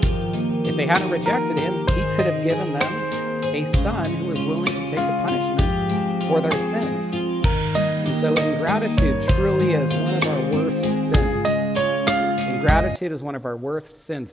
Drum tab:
CC |------|------|------|------|
HH |xxxxxx|xxxxxx|xxxxxx|xxxxxx|
SD |---r--|---rr-|---rr-|---r--|
BD |o-----|o-----|o-----|o-----|

CC |x-----|------|------|
HH |-xxxxx|xxxxxx|xxxxxx|
SD |---rr-|---r--|---rr-|
BD |o----o|o-----|o----o|